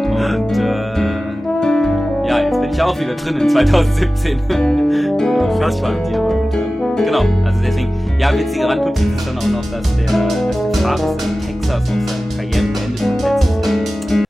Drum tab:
HH |--------|--------|--------|--------|
SD |--------|--------|--------|--------|
BD |--------|--------|--------|--------|

HH |--------|xxxxxxxx|xxxxxxxx|xxxxxxxx|
SD |--------|-r---r--|r-r---r-|-r---r--|
BD |--------|o--oo--o|o--oo--o|o--oo--o|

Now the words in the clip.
Und äh, ja, jetzt bin ich auch wieder drin in 2017. äh, wenn ich validiere. Und ähm, genau, also deswegen, ja, witzige Randnotiz ist dann auch noch, dass der, dass der Fares in Texas auch seine Karriere beendet hat letztes Jahr.